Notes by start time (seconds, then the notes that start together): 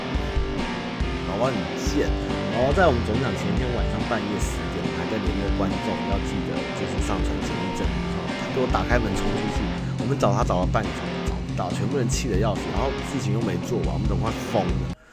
Already playing: F2 C3 F3
0.13 G2 D3 G3, kick, open hi-hat
0.36 kick
0.57 A#2 F3 A#3, snare, open hi-hat
1.00 F2 C3 F3, kick, open hi-hat
1.43 C3 G3 C4, snare, open hi-hat
1.55 snare
1.64 F2 C3 F3
1.85 G2 D3 G3, kick, open hi-hat
2.08 kick
2.20 snare
2.28 G2 D3 G3, snare, open hi-hat
2.50 C#3 G#3 C#4, snare
2.62 floor tom
2.70 F2 C3 F3, kick, crash
3.14 C3 G3 C4, snare, open hi-hat
3.35 F2 C3 F3
3.56 G2 D3 G3, kick, open hi-hat
3.78 kick
3.90 snare
3.98 A#2 F3 A#3, snare, open hi-hat
4.41 F2 C3 F3, kick, open hi-hat
4.83 C3 G3 C4, snare, open hi-hat
5.05 F2 C3 F3
5.26 G2 D3 G3, kick, open hi-hat
5.48 kick
5.70 A#2 F3 A#3, snare, open hi-hat
6.12 F2 C3 F3, kick, open hi-hat
6.54 C3 G3 C4, snare, open hi-hat
6.78 F2 C3 F3
6.98 G2 D3 G3, kick, open hi-hat
7.19 kick
7.41 A#2 F3 A#3, snare, open hi-hat
7.83 F2 C3 F3, kick, open hi-hat
8.26 C3 G3 C4, snare, open hi-hat
8.40 snare
8.47 F2 C3 F3
8.70 G2 D3 G3, kick, open hi-hat
8.91 kick
9.04 snare
9.12 G2 D3 G3, snare
9.25 snare
9.34 C#3 G#3 C#4, snare
9.46 snare
9.54 F2 C3 F3, kick, ride
9.77 F2 C3, ride
9.98 F2 C3, snare, ride
10.21 F2 C3, ride
10.42 F2 C3, kick, ride
10.62 F2 C3, kick, snare, ride
10.83 F2 C3 F3, snare, ride
11.05 F2 C3 F3, ride
11.27 F2 C3, kick, ride
11.49 F2 C3, ride
11.70 F2 C3, snare, ride
11.91 F2 C3, ride
12.12 F2 C3, kick, ride
12.34 F2 C3, kick, ride
12.55 G2 D3 G3, snare, ride
12.76 C#3 G#3 C#4, kick, ride
12.98 F2 C3 F3, ride
13.19 F2 C3, ride
13.41 F2 C3, snare, ride
13.62 F2 C3, ride
13.83 F2 C3, kick, ride
14.04 F2 C3, kick, snare, ride
14.18 snare
14.25 F2 C3 F3, snare, ride
14.48 F2 C3 F3, ride
14.69 F2 C3, kick, ride
14.90 ride